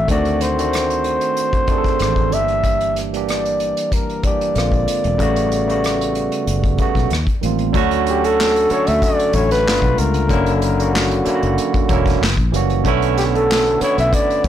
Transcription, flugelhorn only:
0, 0, Header, 1, 2, 480
1, 0, Start_track
1, 0, Key_signature, 2, "major"
1, 0, Tempo, 638298
1, 64, Time_signature, 4, 2, 24, 8
1, 10889, End_track
2, 0, Start_track
2, 0, Title_t, "Flugelhorn"
2, 0, Program_c, 0, 56
2, 81, Note_on_c, 0, 74, 93
2, 316, Note_on_c, 0, 72, 98
2, 327, Note_off_c, 0, 74, 0
2, 1756, Note_on_c, 0, 76, 95
2, 1767, Note_off_c, 0, 72, 0
2, 2269, Note_off_c, 0, 76, 0
2, 2473, Note_on_c, 0, 74, 75
2, 2958, Note_on_c, 0, 70, 69
2, 2969, Note_off_c, 0, 74, 0
2, 3191, Note_on_c, 0, 74, 80
2, 3202, Note_off_c, 0, 70, 0
2, 5347, Note_off_c, 0, 74, 0
2, 6084, Note_on_c, 0, 67, 89
2, 6207, Note_on_c, 0, 69, 104
2, 6218, Note_off_c, 0, 67, 0
2, 6560, Note_on_c, 0, 73, 104
2, 6571, Note_off_c, 0, 69, 0
2, 6683, Note_on_c, 0, 76, 106
2, 6695, Note_off_c, 0, 73, 0
2, 6798, Note_on_c, 0, 74, 93
2, 6809, Note_off_c, 0, 76, 0
2, 7036, Note_on_c, 0, 73, 97
2, 7047, Note_off_c, 0, 74, 0
2, 7153, Note_off_c, 0, 73, 0
2, 7158, Note_on_c, 0, 71, 105
2, 7511, Note_on_c, 0, 70, 91
2, 7522, Note_off_c, 0, 71, 0
2, 7935, Note_off_c, 0, 70, 0
2, 7939, Note_on_c, 0, 69, 53
2, 7989, Note_on_c, 0, 70, 84
2, 8000, Note_off_c, 0, 69, 0
2, 8229, Note_on_c, 0, 66, 76
2, 8240, Note_off_c, 0, 70, 0
2, 8707, Note_off_c, 0, 66, 0
2, 9909, Note_on_c, 0, 67, 81
2, 9965, Note_off_c, 0, 67, 0
2, 10043, Note_on_c, 0, 69, 98
2, 10392, Note_on_c, 0, 73, 106
2, 10404, Note_off_c, 0, 69, 0
2, 10515, Note_off_c, 0, 73, 0
2, 10524, Note_on_c, 0, 76, 103
2, 10635, Note_on_c, 0, 74, 97
2, 10647, Note_off_c, 0, 76, 0
2, 10882, Note_off_c, 0, 74, 0
2, 10889, End_track
0, 0, End_of_file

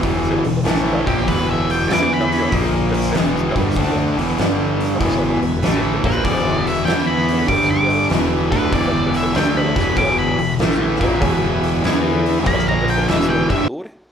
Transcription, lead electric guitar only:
0, 0, Header, 1, 2, 480
1, 0, Start_track
1, 0, Tempo, 621762
1, 24, Time_signature, 4, 2, 24, 8
1, 10562, End_track
2, 0, Start_track
2, 0, Title_t, "Lead electric guitar"
2, 0, Program_c, 0, 29
2, 824, Note_on_c, 0, 67, 89
2, 980, Note_off_c, 0, 67, 0
2, 989, Note_on_c, 0, 71, 81
2, 1142, Note_off_c, 0, 71, 0
2, 1164, Note_on_c, 0, 76, 83
2, 1310, Note_off_c, 0, 76, 0
2, 1318, Note_on_c, 0, 79, 83
2, 1467, Note_off_c, 0, 79, 0
2, 1492, Note_on_c, 0, 86, 90
2, 1634, Note_off_c, 0, 86, 0
2, 1650, Note_on_c, 0, 83, 81
2, 1948, Note_off_c, 0, 83, 0
2, 4675, Note_on_c, 0, 71, 104
2, 4822, Note_off_c, 0, 71, 0
2, 4825, Note_on_c, 0, 74, 97
2, 5134, Note_off_c, 0, 74, 0
2, 5154, Note_on_c, 0, 76, 90
2, 5287, Note_off_c, 0, 76, 0
2, 5290, Note_on_c, 0, 79, 89
2, 5451, Note_off_c, 0, 79, 0
2, 5458, Note_on_c, 0, 83, 89
2, 5771, Note_off_c, 0, 83, 0
2, 5776, Note_on_c, 0, 86, 83
2, 5934, Note_off_c, 0, 86, 0
2, 5950, Note_on_c, 0, 86, 88
2, 6205, Note_off_c, 0, 86, 0
2, 6575, Note_on_c, 0, 71, 95
2, 6733, Note_off_c, 0, 71, 0
2, 6744, Note_on_c, 0, 74, 100
2, 7053, Note_off_c, 0, 74, 0
2, 7079, Note_on_c, 0, 76, 90
2, 7226, Note_off_c, 0, 76, 0
2, 7226, Note_on_c, 0, 79, 86
2, 7379, Note_off_c, 0, 79, 0
2, 7390, Note_on_c, 0, 83, 93
2, 7696, Note_off_c, 0, 83, 0
2, 7701, Note_on_c, 0, 86, 80
2, 7856, Note_off_c, 0, 86, 0
2, 7864, Note_on_c, 0, 83, 94
2, 8121, Note_off_c, 0, 83, 0
2, 9627, Note_on_c, 0, 83, 90
2, 9779, Note_off_c, 0, 83, 0
2, 9793, Note_on_c, 0, 82, 81
2, 9943, Note_off_c, 0, 82, 0
2, 9957, Note_on_c, 0, 79, 78
2, 10105, Note_off_c, 0, 79, 0
2, 10108, Note_on_c, 0, 76, 95
2, 10257, Note_on_c, 0, 79, 81
2, 10260, Note_off_c, 0, 76, 0
2, 10414, Note_off_c, 0, 79, 0
2, 10417, Note_on_c, 0, 76, 75
2, 10562, Note_off_c, 0, 76, 0
2, 10562, End_track
0, 0, End_of_file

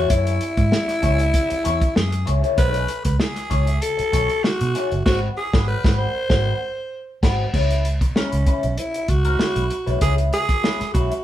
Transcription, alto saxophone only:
0, 0, Header, 1, 2, 480
1, 0, Start_track
1, 0, Tempo, 619835
1, 81, Time_signature, 4, 2, 24, 8
1, 8700, End_track
2, 0, Start_track
2, 0, Title_t, "Alto saxophone"
2, 0, Program_c, 0, 65
2, 0, Note_on_c, 0, 66, 103
2, 81, Note_on_c, 0, 64, 116
2, 93, Note_off_c, 0, 66, 0
2, 1519, Note_on_c, 0, 68, 92
2, 1531, Note_off_c, 0, 64, 0
2, 1791, Note_off_c, 0, 68, 0
2, 1999, Note_on_c, 0, 71, 116
2, 2340, Note_off_c, 0, 71, 0
2, 2368, Note_on_c, 0, 71, 91
2, 2471, Note_off_c, 0, 71, 0
2, 2477, Note_on_c, 0, 68, 100
2, 2960, Note_on_c, 0, 69, 111
2, 2971, Note_off_c, 0, 68, 0
2, 3438, Note_on_c, 0, 66, 107
2, 3449, Note_off_c, 0, 69, 0
2, 3912, Note_off_c, 0, 66, 0
2, 3917, Note_on_c, 0, 66, 114
2, 4025, Note_off_c, 0, 66, 0
2, 4161, Note_on_c, 0, 68, 102
2, 4382, Note_off_c, 0, 68, 0
2, 4396, Note_on_c, 0, 71, 110
2, 4632, Note_on_c, 0, 72, 106
2, 4644, Note_off_c, 0, 71, 0
2, 5594, Note_off_c, 0, 72, 0
2, 6318, Note_on_c, 0, 61, 81
2, 6798, Note_on_c, 0, 64, 94
2, 6809, Note_off_c, 0, 61, 0
2, 7039, Note_on_c, 0, 66, 107
2, 7051, Note_off_c, 0, 64, 0
2, 7753, Note_off_c, 0, 66, 0
2, 7758, Note_on_c, 0, 68, 112
2, 7866, Note_off_c, 0, 68, 0
2, 8003, Note_on_c, 0, 68, 120
2, 8451, Note_off_c, 0, 68, 0
2, 8471, Note_on_c, 0, 66, 87
2, 8700, Note_off_c, 0, 66, 0
2, 8700, End_track
0, 0, End_of_file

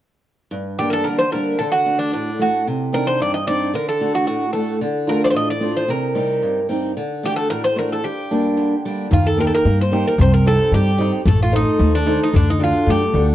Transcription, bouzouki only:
0, 0, Header, 1, 2, 480
1, 0, Start_track
1, 0, Tempo, 537153
1, 461, Time_signature, 2, 2, 24, 8
1, 11925, End_track
2, 0, Start_track
2, 0, Title_t, "Bouzouki"
2, 0, Program_c, 0, 25
2, 702, Note_on_c, 0, 67, 86
2, 785, Note_off_c, 0, 67, 0
2, 805, Note_on_c, 0, 70, 66
2, 828, Note_off_c, 0, 70, 0
2, 829, Note_on_c, 0, 69, 82
2, 930, Note_on_c, 0, 70, 76
2, 937, Note_off_c, 0, 69, 0
2, 1047, Note_off_c, 0, 70, 0
2, 1059, Note_on_c, 0, 72, 83
2, 1171, Note_off_c, 0, 72, 0
2, 1181, Note_on_c, 0, 70, 78
2, 1417, Note_on_c, 0, 69, 83
2, 1428, Note_off_c, 0, 70, 0
2, 1530, Note_off_c, 0, 69, 0
2, 1535, Note_on_c, 0, 66, 86
2, 1761, Note_off_c, 0, 66, 0
2, 1776, Note_on_c, 0, 62, 68
2, 1890, Note_off_c, 0, 62, 0
2, 1907, Note_on_c, 0, 62, 61
2, 2127, Note_off_c, 0, 62, 0
2, 2159, Note_on_c, 0, 66, 66
2, 2374, Note_off_c, 0, 66, 0
2, 2628, Note_on_c, 0, 70, 89
2, 2736, Note_off_c, 0, 70, 0
2, 2743, Note_on_c, 0, 72, 85
2, 2865, Note_off_c, 0, 72, 0
2, 2876, Note_on_c, 0, 74, 79
2, 2980, Note_off_c, 0, 74, 0
2, 2984, Note_on_c, 0, 75, 77
2, 3094, Note_off_c, 0, 75, 0
2, 3104, Note_on_c, 0, 74, 81
2, 3326, Note_off_c, 0, 74, 0
2, 3352, Note_on_c, 0, 70, 79
2, 3469, Note_off_c, 0, 70, 0
2, 3472, Note_on_c, 0, 69, 78
2, 3703, Note_off_c, 0, 69, 0
2, 3706, Note_on_c, 0, 66, 75
2, 3806, Note_off_c, 0, 66, 0
2, 3816, Note_on_c, 0, 66, 69
2, 4043, Note_off_c, 0, 66, 0
2, 4047, Note_on_c, 0, 69, 62
2, 4277, Note_off_c, 0, 69, 0
2, 4549, Note_on_c, 0, 70, 81
2, 4657, Note_off_c, 0, 70, 0
2, 4685, Note_on_c, 0, 72, 82
2, 4694, Note_on_c, 0, 74, 67
2, 4702, Note_off_c, 0, 72, 0
2, 4723, Note_off_c, 0, 74, 0
2, 4739, Note_on_c, 0, 72, 75
2, 4787, Note_off_c, 0, 72, 0
2, 4793, Note_on_c, 0, 75, 73
2, 4899, Note_off_c, 0, 75, 0
2, 4917, Note_on_c, 0, 74, 77
2, 5133, Note_off_c, 0, 74, 0
2, 5152, Note_on_c, 0, 72, 73
2, 5259, Note_off_c, 0, 72, 0
2, 5273, Note_on_c, 0, 70, 72
2, 5953, Note_off_c, 0, 70, 0
2, 6483, Note_on_c, 0, 67, 81
2, 6575, Note_off_c, 0, 67, 0
2, 6579, Note_on_c, 0, 69, 84
2, 6692, Note_off_c, 0, 69, 0
2, 6703, Note_on_c, 0, 70, 84
2, 6815, Note_off_c, 0, 70, 0
2, 6828, Note_on_c, 0, 72, 91
2, 6938, Note_off_c, 0, 72, 0
2, 6958, Note_on_c, 0, 70, 76
2, 7074, Note_off_c, 0, 70, 0
2, 7081, Note_on_c, 0, 69, 67
2, 7184, Note_off_c, 0, 69, 0
2, 7186, Note_on_c, 0, 67, 66
2, 7869, Note_off_c, 0, 67, 0
2, 8159, Note_on_c, 0, 65, 67
2, 8275, Note_off_c, 0, 65, 0
2, 8279, Note_on_c, 0, 69, 74
2, 8395, Note_off_c, 0, 69, 0
2, 8404, Note_on_c, 0, 70, 86
2, 8452, Note_off_c, 0, 70, 0
2, 8461, Note_on_c, 0, 69, 76
2, 8516, Note_off_c, 0, 69, 0
2, 8530, Note_on_c, 0, 70, 91
2, 8738, Note_off_c, 0, 70, 0
2, 8768, Note_on_c, 0, 72, 75
2, 9000, Note_off_c, 0, 72, 0
2, 9003, Note_on_c, 0, 70, 73
2, 9105, Note_off_c, 0, 70, 0
2, 9125, Note_on_c, 0, 72, 83
2, 9232, Note_off_c, 0, 72, 0
2, 9236, Note_on_c, 0, 70, 77
2, 9341, Note_off_c, 0, 70, 0
2, 9359, Note_on_c, 0, 69, 91
2, 9594, Note_off_c, 0, 69, 0
2, 9597, Note_on_c, 0, 67, 77
2, 9924, Note_off_c, 0, 67, 0
2, 10077, Note_on_c, 0, 69, 81
2, 10181, Note_off_c, 0, 69, 0
2, 10209, Note_on_c, 0, 65, 78
2, 10307, Note_off_c, 0, 65, 0
2, 10328, Note_on_c, 0, 63, 92
2, 10649, Note_off_c, 0, 63, 0
2, 10679, Note_on_c, 0, 62, 79
2, 10893, Note_off_c, 0, 62, 0
2, 10933, Note_on_c, 0, 63, 75
2, 11029, Note_off_c, 0, 63, 0
2, 11046, Note_on_c, 0, 62, 79
2, 11156, Note_off_c, 0, 62, 0
2, 11171, Note_on_c, 0, 63, 79
2, 11267, Note_off_c, 0, 63, 0
2, 11290, Note_on_c, 0, 65, 82
2, 11520, Note_off_c, 0, 65, 0
2, 11528, Note_on_c, 0, 67, 85
2, 11848, Note_off_c, 0, 67, 0
2, 11925, End_track
0, 0, End_of_file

